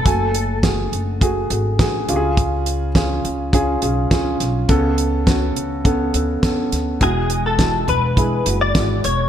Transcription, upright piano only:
<<
  \new Staff \with { instrumentName = "Upright piano" } { \time 4/4 \key fis \minor \tempo 4 = 104 <a fis' gis''>4 <a fis' gis'>4 <a fis' gis'>8 <a fis' gis'>8 <a fis' gis'>8 <cis' eis' g' gis'>8~ | <cis' eis' g' gis'>4 <cis' eis' gis'>4 <cis' eis' gis'>8 <cis' eis' gis'>8 <cis' eis' gis'>4 | <b cis' a'>4 <b cis' fis'>4 <b cis' a'>8 <b cis' a'>8 <b cis' a'>4 | <gis e' fis'>4 <gis e' fis'>4 <gis e' gis'>8 <gis e' fis'>8 <gis e' fis'>4 | }
  \new Staff \with { instrumentName = "Upright piano" } { \clef bass \time 4/4 \key fis \minor r2. r8 cis8~ | cis4 r2. | cis4. r2 r8 | e4. r2 r8 | }
>>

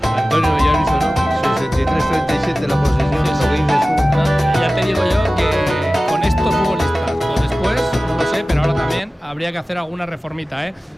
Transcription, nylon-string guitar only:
\new Staff \with { instrumentName = "Nylon-string guitar" } { \time 4/4 \key a \minor \tempo 4 = 106 << { r8 <g c' e'>8. <g c' e'>8 <g c' e'>16 <g c' e'>8 <g c' e'>8. <g c' e'>8. | <g b d'>8 <g b d'>8 r16 <g b d'>8 <g b d'>16 <g b d'>16 r16 <g b d'>8. <g b d'>8. | <fis a dis'>8 <fis a dis'>8 r16 <fis a dis'>8 <fis a dis'>16 <fis a dis'>16 r16 <fis a dis'>8 r16 <fis a dis'>8. | <b e' gis'>8 <b e' gis'>8 r16 <b e' gis'>8 <b e' gis'>16 <b e' gis'>8 <b e' gis'>8. <b e' gis'>8. | } \\ { a,4 e4 a,4 e4 | b,4 b,4 b,4 b,4 | b,4 fis,4 b,4 fis,4 | e4 b,4 e4 b,4 | } >> }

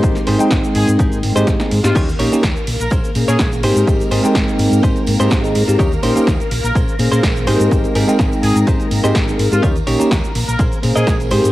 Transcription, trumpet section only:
\new Staff \with { instrumentName = "Trumpet section" } { \time 4/4 \key aes \major \tempo 4 = 125 r4. aes'16 r2 f'16 | r4. r16 bes'16 r8. aes'16 aes'16 r8. | r1 | r4. r16 bes'16 r2 |
r4. aes'16 r2 f'16 | r4. r16 bes'16 r8. aes'16 aes'16 r8. | }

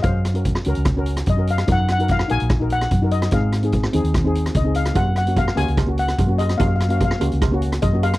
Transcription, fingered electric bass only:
\new Staff \with { instrumentName = "Fingered electric bass" } { \clef bass \time 4/4 \key ges \lydian \tempo 4 = 146 ges,4. des,16 des,4~ des,16 ges,4 | ges,4. bes,,16 bes,,4~ bes,,16 ges,4 | aes,4. ees,16 ees,4~ ees,16 des,4 | ges,4. des,16 des,4~ des,16 ges,4 |
ges,4. des,16 des,4~ des,16 ges,4 | }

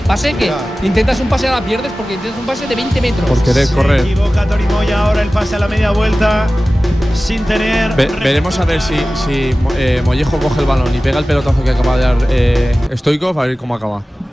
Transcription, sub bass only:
\new Staff \with { instrumentName = "Sub bass" } { \clef bass \time 4/4 \key a \phrygian \tempo 4 = 168 r1 | r1 | a,,4. a,,4 a,,4. | a,,4. a,,4 r4. |
a,,4. a,,4 a,,4. | e,,4. e,,4 r4. | e,,4. e,,4 e,,4. | e,,4. g,,4 r4. |
g,,4. g,,4 g,,4. | }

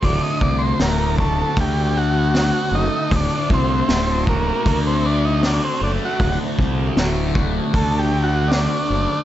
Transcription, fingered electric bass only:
\new Staff \with { instrumentName = "Fingered electric bass" } { \clef bass \time 4/4 \tempo 4 = 78 d,,16 r16 c,8 d,,4 d,4. fis,,16 r16 | d,,16 r16 c,8 d,,4 d,4. fis,,16 r16 | d,,16 r16 c,8 d,,4 d,4. fis,,16 r16 | }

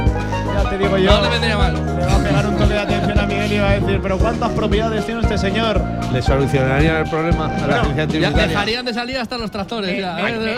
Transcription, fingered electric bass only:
\new Staff \with { instrumentName = "Fingered electric bass" } { \clef bass \time 4/4 \key fis \major \tempo 4 = 116 gis,,4. dis,8 dis,2 | cis,4. gis,,8 gis,,2 | dis,2 ais,,4 ais,,4 | dis,2 ais,,4 dis,4 |
fis,,8 r2. r8 | }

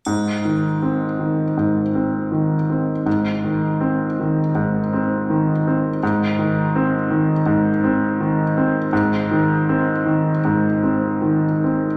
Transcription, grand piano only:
\new Staff \with { instrumentName = "Grand piano" } { \clef bass \time 4/4 \key aes \major \tempo 4 = 80 aes,8 ees8 c'8 ees8 aes,8 c'8 ees8 c'8 | aes,8 ees8 c'8 ees8 aes,8 c'8 ees8 c'8 | aes,8 ees8 c'8 ees8 aes,8 c'8 ees8 c'8 | aes,8 ees8 c'8 ees8 aes,8 c'8 ees8 c'8 | }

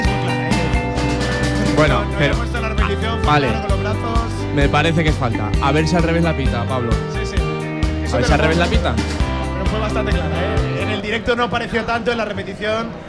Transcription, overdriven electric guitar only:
\new Staff \with { instrumentName = "Overdriven electric guitar" } { \time 4/4 \key g \mixolydian \tempo 4 = 131 <b d' g'>8 <b d'>8 <b d' g'>8 <b d'>8 <b d'>8 <b d' g'>8 <b d'>8 <b d'>8 | r1 | r1 | r1 |
r1 | <c' e' g'>8 <c' e'>8 <c' e' g'>8 <c' e'>8 <c' e'>8 <c' e' g'>8 <c' e'>8 <c' e'>8 | }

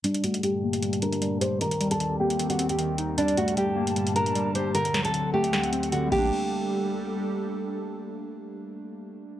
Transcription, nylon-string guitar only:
\new Staff \with { instrumentName = "Nylon-string guitar" } { \time 4/4 \key g \minor \tempo 4 = 153 d'8 fis'8 g'4. bes'4 c''8 | bes'8. a'8. g'8. fis'8 g'4~ g'16 | d'8 fis'8 g'4. bes'4 c''8 | bes'8. a'8. g'4. fis'8 g'8~ |
g'2. r4 | r1 | }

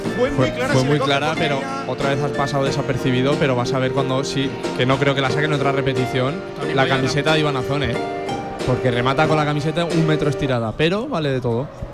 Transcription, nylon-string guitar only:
\new Staff \with { instrumentName = "Nylon-string guitar" } { \time 4/4 \key g \minor \tempo 4 = 91 d''8 ees''8 f''4 f''4. d''8~ | d''4. r2 r8 | r4 f''4 d''8 d''4. | f''8 g''4. g''4. r8 | }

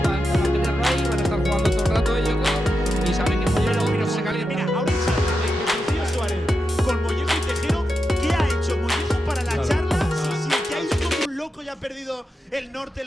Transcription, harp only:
\new Staff \with { instrumentName = "Harp" } { \time 4/4 \key ees \minor \tempo 4 = 149 f'8. ges'16 aes'8 f'8 aes'8 bes'4 des''8 | ges'8. aes'16 bes'8 ges'8 aes'8 bes'4 aes'8 | ges'8. aes'16 bes'8 ges'8 aes'8 bes'4 ces''8 | ges'8. aes'16 bes'8 ges'8 aes'8 bes'4 aes'8 |
ges'8. aes'16 bes'8 ges'8 aes'8 bes'4 des''8 | ges'8. aes'16 bes'8 ges'8 aes'8 bes'4 aes'8 | ges'8. aes'16 bes'8 ges'8 aes'8 bes'4 des''8 | }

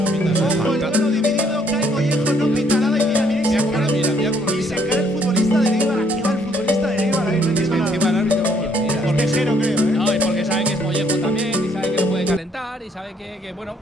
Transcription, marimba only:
<<
  \new Staff \with { instrumentName = "Marimba" } { \time 12/8 \key a \mixolydian \tempo 4. = 136 g'4 e'8 g'8 e'8 cis''4. b'4. r8 | a'4 d'8 fis'8 d'8 b'4. b'4. r8 | a'4 d'8 fis'8 d'8 b'4. g'4. r8 | fis'4 a'8 cis''8 a'8 fis''4. a'4. r8 |
g'4 e'8 g'8 e'8 cis''4. b'4. r8 | a'4 d'8 fis'8 d'8 b'4. b'4. r8 | r4 d'8 fis'8 d'8 b'4. g'4. r8 | }
  \new Staff \with { instrumentName = "Marimba" } { \time 12/8 \key a \mixolydian g8 e4 r8 b4 g'8 r4 a4 a8~ | a8 d4 r8 a4 fis'8 r4 a4 a8~ | a8 d4 r8 a4 fis'8 r4 fis4 fis8~ | fis8 a4 r8 e'4 cis''8 r4 g4 g8~ |
g8 e4 r8 b4 g'8 r4 a4 a8~ | a8 d4 r8 a4 fis'8 r4 a4 a8~ | a8 d4 r8 a4 fis'8 r4 fis4 fis8 | }
>>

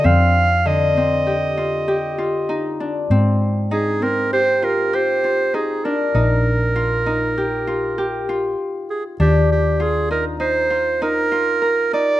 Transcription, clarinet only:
\new Staff \with { instrumentName = "Clarinet" } { \time 5/4 \key ees \major \tempo 4 = 98 f''4 ees''2.~ ees''8 r8 | r4 aes'8 bes'8 c''8 bes'8 c''4 aes'8 bes'8~ | bes'1 r8 aes'8 | g'8 g'8 aes'8 bes'8 c''4 bes'4. d''8 | }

